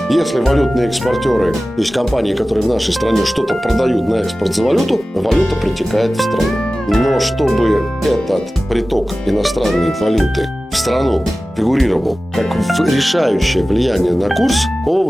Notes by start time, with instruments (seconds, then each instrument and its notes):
Already playing: steel-string acoustic guitar F3 A3 C4 F4, pedal steel guitar D5
0.25 steel-string acoustic guitar C4 F4
0.46 upright bass C2, steel-string acoustic guitar C3, pedal steel guitar F5, kick, closed hi-hat
0.99 steel-string acoustic guitar A2, pedal steel guitar C5, closed hi-hat
1.54 steel-string acoustic guitar A#2, snare, closed hi-hat
1.61 pedal steel guitar A#4
2.07 upright bass C2, steel-string acoustic guitar C3, kick, closed hi-hat
2.62 steel-string acoustic guitar A2, closed hi-hat
2.96 pedal steel guitar C5
3.16 steel-string acoustic guitar G2, snare, closed hi-hat
3.50 pedal steel guitar F5
3.70 upright bass F2, steel-string acoustic guitar F2, kick, closed hi-hat
4.23 steel-string acoustic guitar F3 A3 C4 F4, closed hi-hat
4.57 steel-string acoustic guitar C4 F4
4.78 steel-string acoustic guitar F3 A3 C4 F4, snare, closed hi-hat
5.31 upright bass F1, steel-string acoustic guitar F2, pedal steel guitar A4 C5 F5, kick, crash
5.84 upright bass A1, steel-string acoustic guitar F3 A3 C4 F4, closed hi-hat
6.19 pedal steel guitar C5
6.39 upright bass A#1, steel-string acoustic guitar F3 A3 C4 F4, pedal steel guitar D5, snare, closed hi-hat
6.73 steel-string acoustic guitar C4 F4
6.92 upright bass C2, steel-string acoustic guitar C3, pedal steel guitar A4 E5, kick, closed hi-hat
6.96 pedal steel guitar C5 F5
7.17 pedal steel guitar G4 E5
7.47 steel-string acoustic guitar E3 G3 C4 E4, pedal steel guitar C5, closed hi-hat
8.02 steel-string acoustic guitar E3 G3 C4 E4, snare, closed hi-hat
8.36 steel-string acoustic guitar C4 E4
8.56 upright bass G1, steel-string acoustic guitar G2, kick, closed hi-hat
9.10 steel-string acoustic guitar E3 G3 C4 E4, closed hi-hat
9.45 pedal steel guitar D5
9.63 steel-string acoustic guitar E3 G3 C4 E4, pedal steel guitar E5, snare, closed hi-hat
9.98 steel-string acoustic guitar C4 E4
10.18 upright bass C2, steel-string acoustic guitar C3, pedal steel guitar G5, kick, closed hi-hat
10.72 upright bass D2, steel-string acoustic guitar A2, pedal steel guitar E5, closed hi-hat
11.26 upright bass E2, steel-string acoustic guitar G2, snare, closed hi-hat
11.80 upright bass F2, steel-string acoustic guitar F2, kick, closed hi-hat
12.33 steel-string acoustic guitar F3 A3 C4 F4, pedal steel guitar G4 C5 E5, closed hi-hat
12.56 pedal steel guitar A4 F5
12.70 pedal steel guitar F5
12.88 steel-string acoustic guitar F3 A3 C4 F4, pedal steel guitar G5, snare, closed hi-hat
13.41 upright bass C2, steel-string acoustic guitar C3, kick, closed hi-hat
13.95 upright bass E2, steel-string acoustic guitar A2, closed hi-hat
14.31 pedal steel guitar G5
14.49 upright bass D2, steel-string acoustic guitar A#2, pedal steel guitar A5, snare, closed hi-hat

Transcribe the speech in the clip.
Если валютные экспортеры, то есть компании, которые в нашей стране что-то продают на экспорт за валюту, валюта притекает в страну. Но чтобы этот приток иностранной валюты в страну фигурировал как решающее влияние на курс, такого